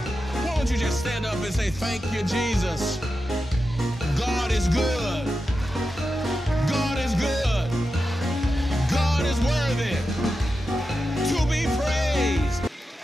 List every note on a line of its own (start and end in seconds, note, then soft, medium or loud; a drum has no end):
0.06 0.49 C2 loud
0.06 0.34 G#4 medium
0.06 cross-stick loud
0.33 0.43 F3 medium
0.33 0.44 A#3 medium
0.33 0.44 C#4 medium
0.33 0.44 F4 medium
0.33 0.44 G#4 loud
0.33 closed hi-hat medium
0.56 0.98 C#2 loud
0.56 1.29 A#4 medium
0.56 kick loud
0.82 0.92 F3 medium
0.82 0.93 G#3 loud
0.82 0.93 C#4 loud
0.82 0.93 F4 medium
0.82 closed hi-hat medium
1.05 1.47 G#1 medium
1.05 cross-stick loud
1.32 1.42 F3 medium
1.32 1.42 G#3 medium
1.32 1.42 C#4 medium
1.32 1.42 F4 medium
1.32 closed hi-hat medium
1.54 1.96 F#1 loud
1.54 kick loud
1.81 1.91 F#3 medium
1.81 1.91 A#3 medium
1.81 1.92 C#4 medium
1.81 1.92 F#4 medium
1.81 closed hi-hat medium
2.03 2.46 F#1 medium
2.03 2.29 G#4 medium
2.03 cross-stick loud
2.30 2.40 F#3 medium
2.30 2.40 A#3 medium
2.30 2.40 C#4 medium
2.30 2.41 F#4 medium
2.30 2.53 A#4 loud
2.30 closed hi-hat medium
2.52 2.95 G#1 loud
2.52 2.80 G#4 medium
2.52 kick loud
2.78 2.89 G#3 medium
2.78 2.89 C4 medium
2.78 2.90 D#4 medium
2.78 3.02 F#4 medium
2.78 2.90 G#4 loud
2.78 closed hi-hat medium
3.01 3.44 C2 medium
3.01 3.28 F4 medium
3.01 cross-stick loud
3.29 3.39 G#3 medium
3.29 3.39 C4 medium
3.29 3.39 D#4 medium
3.29 3.39 G#4 medium
3.29 closed hi-hat medium
3.52 3.93 A#1 medium
3.52 kick loud
3.79 3.88 A#3 medium
3.79 3.88 C#4 medium
3.79 3.88 F4 medium
3.79 3.89 A#4 medium
3.79 closed hi-hat medium
4.01 4.42 C2 medium
4.01 4.29 F4 medium
4.01 cross-stick loud
4.27 4.37 A#3 medium
4.27 4.37 C#4 medium
4.27 4.37 F4 medium
4.27 4.50 F#4 loud
4.27 4.37 A#4 medium
4.27 open hi-hat medium
4.49 4.92 C#2 medium
4.49 4.77 F4 loud
4.49 kick loud
4.49 hi-hat pedal medium
4.76 4.86 G#3 medium
4.76 4.86 C#4 medium
4.76 5.00 D#4 medium
4.76 4.87 F4 loud
4.76 4.87 G#4 loud
4.76 closed hi-hat medium
4.98 5.41 G#1 medium
4.98 5.26 C#4 medium
4.98 cross-stick medium
5.26 5.35 G#3 medium
5.26 5.36 C#4 medium
5.26 5.36 F4 medium
5.26 5.36 G#4 medium
5.26 closed hi-hat medium
5.48 5.90 F#1 loud
5.48 kick loud
5.62 cross-stick medium
5.75 5.84 A#3 medium
5.75 5.85 C#4 medium
5.75 5.85 F#4 medium
5.75 5.85 A#4 medium
5.75 cross-stick medium
5.75 closed hi-hat medium
5.98 6.39 F#1 medium
5.98 6.27 D#4 loud
5.98 cross-stick loud
6.24 6.34 A#3 medium
6.24 6.34 C#4 medium
6.24 6.47 F4 loud
6.24 6.34 F#4 medium
6.24 6.34 A#4 medium
6.24 closed hi-hat medium
6.46 6.88 G#1 loud
6.46 6.75 D#4 medium
6.46 kick medium
6.73 6.83 G#3 medium
6.73 6.83 C4 loud
6.73 6.97 C#4 medium
6.73 6.83 D#4 medium
6.73 6.83 G#4 loud
6.73 closed hi-hat medium
6.95 7.37 C2 medium
6.95 7.25 C4 medium
6.95 cross-stick loud
7.21 7.32 G#3 medium
7.21 7.44 G#3 medium
7.21 7.32 C4 medium
7.21 7.32 D#4 medium
7.21 7.32 G#4 loud
7.21 closed hi-hat medium
7.45 7.87 A#1 loud
7.45 8.23 A#3 medium
7.45 kick loud
7.71 7.81 F3 medium
7.71 7.81 A#3 medium
7.71 7.82 C#4 medium
7.71 7.82 F4 medium
7.71 closed hi-hat medium
7.94 8.36 F2 medium
7.94 cross-stick loud
8.21 8.31 F3 medium
8.21 8.31 A#3 medium
8.21 8.70 C#4 medium
8.21 8.31 C#4 loud
8.21 8.31 F4 medium
8.21 closed hi-hat medium
8.43 8.85 C#2 loud
8.43 kick loud
8.70 8.80 F3 medium
8.70 8.80 G#3 medium
8.70 8.80 C#4 medium
8.70 8.80 F4 medium
8.70 closed hi-hat medium
8.92 9.16 D#2 medium
8.92 9.04 C4 medium
8.92 cross-stick loud
9.18 9.39 C#2 medium
9.18 9.28 F3 medium
9.18 9.29 G#3 medium
9.18 10.14 A#3 medium
9.18 9.29 C#4 medium
9.18 9.29 F4 medium
9.18 closed hi-hat medium
9.42 9.83 A#1 medium
9.42 kick loud
9.56 cross-stick medium
9.68 9.78 F3 medium
9.68 9.78 A#3 medium
9.68 9.78 C#4 medium
9.68 9.79 F4 medium
9.68 cross-stick medium
9.68 closed hi-hat medium
9.91 10.33 F1 medium
9.91 snare medium
10.07 snare medium
10.17 10.27 F3 medium
10.17 10.27 A#3 medium
10.17 10.28 C#4 medium
10.17 10.28 F4 medium
10.24 snare loud
10.40 10.82 F#1 loud
10.40 kick loud
10.40 crash medium
10.67 10.77 F#3 medium
10.67 10.77 A#3 medium
10.67 10.92 C4 medium
10.67 10.77 C#4 medium
10.67 10.77 F#4 loud
10.67 closed hi-hat medium
10.89 11.31 G#1 medium
10.89 11.41 C#4 medium
10.89 cross-stick loud
11.16 11.26 F#3 medium
11.16 11.26 A#3 medium
11.16 11.26 C#4 medium
11.16 11.26 F#4 medium
11.16 closed hi-hat medium
11.38 11.61 A#1 loud
11.38 11.80 A#3 medium
11.38 kick loud
11.65 11.84 C2 loud
11.65 11.75 F#3 medium
11.65 11.75 A#3 medium
11.65 11.75 C#4 medium
11.65 11.75 F#4 loud
11.65 closed hi-hat medium
11.78 12.16 C4 medium
11.87 12.30 C#2 medium
11.87 cross-stick loud
12.13 12.24 F#3 medium
12.13 12.24 A#3 medium
12.13 12.24 C#4 medium
12.13 12.37 C#4 loud
12.13 12.25 F#4 loud
12.13 closed hi-hat medium
12.36 12.67 F1 loud
12.36 12.67 F4 loud
12.36 kick medium
12.63 12.67 A3 loud
12.63 12.67 C4 loud
12.63 12.67 F4 medium
12.63 12.67 A4 loud
12.63 closed hi-hat medium